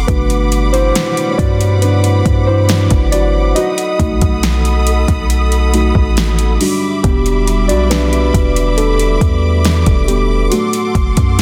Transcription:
Already playing: string section F#5 D6
0.07 808-style bass G1, synth keys B2 A3 D4 F#4 B4, string section G3 B5, kick, closed hi-hat
0.30 closed hi-hat
0.52 closed hi-hat
0.73 synth keys E4 C5, closed hi-hat
0.95 snare, closed hi-hat
1.17 closed hi-hat
1.31 synth keys C#5
1.38 808-style bass G2, synth keys F#4 D5, kick, closed hi-hat
1.61 closed hi-hat
1.81 synth keys D4 B4, closed hi-hat
2.04 closed hi-hat
2.26 808-style bass G2, kick, closed hi-hat
2.46 synth keys E4 C5
2.69 snare, closed hi-hat
2.90 808-style bass G1, kick, closed hi-hat
3.12 synth keys F#4 D5, closed hi-hat
3.55 synth keys F#4 D#5, string section A4 B5 D#6, closed hi-hat
3.78 closed hi-hat
3.99 808-style bass B1, synth keys A3 D#4 F#4, kick, closed hi-hat
4.21 808-style bass B1, kick, closed hi-hat
4.43 snare, closed hi-hat
4.65 closed hi-hat
4.87 closed hi-hat
5.08 808-style bass B1, kick, closed hi-hat
5.30 closed hi-hat
5.52 closed hi-hat
5.73 synth keys A3 D#4 F#4, closed hi-hat
5.95 808-style bass A1, kick
6.17 snare, closed hi-hat
6.39 closed hi-hat
6.60 synth keys G3 D4 F#4, string section G3 E5 B5 D6, open hi-hat
7.03 808-style bass E1, synth keys B3 G4, kick, closed hi-hat
7.26 closed hi-hat
7.47 closed hi-hat
7.68 808-style bass B1, synth keys F#4 D5, closed hi-hat
7.90 synth keys D4 B4, snare, closed hi-hat
8.13 closed hi-hat
8.34 808-style bass E1, kick, closed hi-hat
8.56 closed hi-hat
8.77 synth keys D4 A4, closed hi-hat
8.99 closed hi-hat
9.21 808-style bass E2, kick, closed hi-hat
9.65 snare, closed hi-hat
9.86 808-style bass E1, kick, closed hi-hat
10.07 synth keys B3 G4, closed hi-hat
10.51 synth keys A3 F#4, string section A4 F#5 C6, closed hi-hat
10.73 closed hi-hat
10.95 808-style bass F#1, kick, closed hi-hat
11.17 808-style bass F#2, kick, closed hi-hat
11.39 closed hi-hat

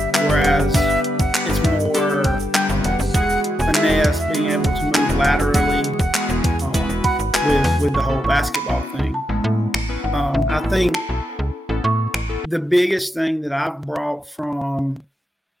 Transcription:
Already playing: analog synth pad D3 G3 B3 G4
0.00 shaker
0.14 synth keys G3 B3 D4 G4 B4, flute E5, clap, closed hi-hat, shaker
0.29 fm bass G1, shaker
0.44 fm bass E1, flute F#5, closed hi-hat
0.59 fm bass F#1, shaker
0.74 fm bass G1, synth keys G3 B3 D4 G4 B4, flute E5, kick, closed hi-hat, shaker
0.90 shaker
1.04 closed hi-hat
1.19 fm bass G1, flute F#5, kick, shaker
1.34 synth keys G3 B3 D4 G4 B4, clap, closed hi-hat, shaker
1.49 fm bass G1, shaker
1.64 fm bass G2, flute E5, kick, closed hi-hat
1.80 shaker
1.94 synth keys G3 B3 D4 G4 A4, closed hi-hat, shaker
2.10 shaker
2.24 fm bass G1, flute G5, kick, closed hi-hat
2.40 shaker
2.54 synth keys G3 B3 D4 G4 B4, flute G5, clap, closed hi-hat, shaker
2.69 fm bass G1, shaker
2.84 fm bass E1, flute F#5, closed hi-hat
2.99 fm bass F#1, shaker
3.14 fm bass E1, analog synth pad E3 G#3 F#4, synth keys G#3 B3 E4 F#4 G#4, flute F#5, kick, closed hi-hat, shaker
3.29 shaker
3.44 closed hi-hat
3.59 fm bass E1, flute G#5, shaker
3.74 synth keys G#3 B3 E4 F#4 G#4, flute E5, clap, closed hi-hat, shaker
3.89 fm bass E1, shaker
4.04 fm bass E2, kick, closed hi-hat
4.19 flute E5, shaker
4.34 synth keys G#3 B3 E4 F#4 G#4, closed hi-hat, shaker
4.50 shaker
4.64 fm bass E1, flute F#5, kick, closed hi-hat
4.79 shaker
4.94 synth keys G#3 B3 E4 F#4 G#4, flute G#5, clap, closed hi-hat, shaker
5.09 fm bass E1, shaker
5.24 fm bass E1, flute F#5, closed hi-hat
5.39 fm bass F#1, shaker
5.54 fm bass E1, synth keys G#3 B3 E4 F#4 G#4, flute F#5, kick, closed hi-hat, shaker
5.70 shaker
5.84 closed hi-hat
5.99 fm bass E1, flute F#5, kick, shaker
6.14 synth keys G#3 B3 E4 F#4 G#4, clap, closed hi-hat, shaker
6.29 fm bass E1, shaker
6.44 fm bass E2, flute G#5, kick, closed hi-hat
6.59 closed hi-hat, shaker
6.74 fm bass E1, synth keys G#3 B3 E4 F#4 B4, kick, closed hi-hat, shaker
6.89 fm bass E1, shaker
7.04 flute F#5, marimba B5, kick, closed hi-hat
7.19 fm bass G#1, shaker
7.34 fm bass E1, synth keys G#3 B3 E4 F#4 B4, flute G#5, clap, closed hi-hat, shaker
7.49 fm bass E1, shaker
7.64 fm bass E2, open hi-hat
7.79 shaker
7.94 fm bass A1, marimba C#6
8.09 synth keys B3 C#4 E4 A4
8.24 fm bass A1, marimba C#6
8.54 marimba B5, finger snap
8.69 fm bass B1, synth keys B3 C#4 E4 F#4
8.99 fm bass C#2
9.14 marimba A5
9.29 fm bass A1, synth keys G#3 B3 C#4 E4
9.44 fm bass A2
9.74 fm bass A1, finger snap
9.89 synth keys B3 C#4 E4 B4
10.04 fm bass G#1, marimba F#5
10.34 fm bass A1, marimba E5
10.49 synth keys B3 C#4 E4 A4
10.64 fm bass A1
10.94 marimba A5, finger snap
11.09 fm bass B1, synth keys B3 C#4 E4 A4
11.39 fm bass C#2
11.69 fm bass A1, synth keys B3 C#4 E4 A4
11.84 fm bass A2, marimba C#6
12.14 fm bass A1, finger snap
12.29 synth keys B3 C#4 E4 A4

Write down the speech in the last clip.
Whereas it's more um, finesse, being able to move laterally um, with with the whole basketball thing. Um, I think the biggest thing that I've brought from